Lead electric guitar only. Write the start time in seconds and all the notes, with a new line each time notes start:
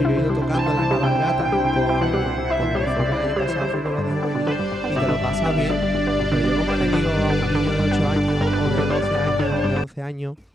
0.54 A5
1.04 G5
2.02 F#5
2.52 E5
2.76 D5
3.42 C5
4.47 C5
4.96 E5
5.71 D5
6.69 C5
6.94 B4
8.41 B4
8.90 D5
9.46 C5
9.64 C5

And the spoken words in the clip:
Yo he ido tocando la cabalgata con, con uniforme, el año pasado fui con los de juvenil y te lo pasas bien. Pero yo como le digo a un niño de 8 años o de 12 años o de 11 años